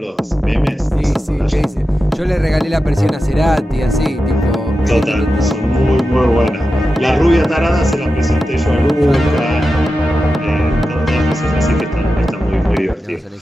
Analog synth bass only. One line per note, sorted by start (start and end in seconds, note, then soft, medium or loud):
0.31 0.40 G#1 medium
0.43 0.52 G#1 loud
0.55 0.64 G#1 medium
0.79 0.89 G#1 medium
0.91 1.01 G#1 loud
1.03 1.13 G#1 medium
1.28 1.37 G#1 medium
1.40 1.49 G#1 medium
1.52 1.61 G#1 medium
1.76 1.85 G#1 medium
1.88 1.97 G#1 medium
2.00 2.10 G#1 medium
2.24 2.34 G#1 medium
2.36 2.46 G#1 medium
2.49 2.58 G#1 medium
2.73 2.82 G#1 medium
2.85 2.94 G#1 loud
2.97 3.06 G#2 medium
3.21 3.30 G#1 medium
3.33 3.43 G#1 medium
3.45 3.55 G#1 medium
3.70 3.79 D#1 medium
3.82 3.91 D#1 medium
3.94 4.03 D#1 medium
4.18 4.27 C#2 medium
4.30 4.39 C#2 loud
4.42 4.51 C#2 medium
4.66 4.76 C#2 medium
4.78 4.88 C#2 medium
4.90 5.00 C#2 medium
5.15 5.24 C#2 medium
5.27 5.36 C#2 medium
5.39 5.48 C#2 medium
5.63 5.72 C#2 medium
5.75 5.85 C#2 loud
5.87 5.97 C#2 medium
6.11 6.21 C#2 medium
6.23 6.33 C#2 loud
6.36 6.45 C#2 medium
6.60 6.69 C#2 medium
6.72 6.81 C#2 medium
6.84 6.93 G#1 medium
7.08 7.18 C#2 medium
7.20 7.30 C#2 medium
7.32 7.42 C#2 medium
7.57 7.66 C#2 medium
7.69 7.78 C#2 loud
7.81 7.90 C#2 medium
8.05 8.14 D#2 medium
8.17 8.26 D#2 loud
8.29 8.39 D#2 medium
8.53 8.63 D#2 medium
8.65 8.75 D#2 medium
8.78 8.87 D#2 medium
9.02 9.11 D#2 medium
9.14 9.23 D#2 medium
9.26 9.35 D#2 medium
9.50 9.60 D#2 medium
9.62 9.72 D#2 medium
9.74 9.84 D#2 medium
9.99 10.08 D#2 medium
10.11 10.20 D#2 loud
10.23 10.32 D#2 medium
10.47 10.56 D#2 medium
10.59 10.68 D#2 medium
10.71 10.80 D#1 medium
10.95 11.05 D#2 medium
11.07 11.17 D#2 medium
11.20 11.29 D#2 medium
11.44 11.53 C#2 medium
11.56 11.65 C#2 loud
11.68 11.77 C#2 medium
11.92 12.01 A#1 medium
12.04 12.14 A#1 loud
12.16 12.26 A#1 medium
12.40 12.50 A#1 medium
12.53 12.62 A#1 loud
12.65 12.74 A#1 medium
12.89 12.93 A#1 medium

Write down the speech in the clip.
los memes? Sí, sí, dice? Yo le regalé la persiana a Cerati, así, tipo. Total, son muy, muy buenas. La rubia tarada se la presenté yo a Luca. Eh, todas cosas así que están, están muy, muy divertidas.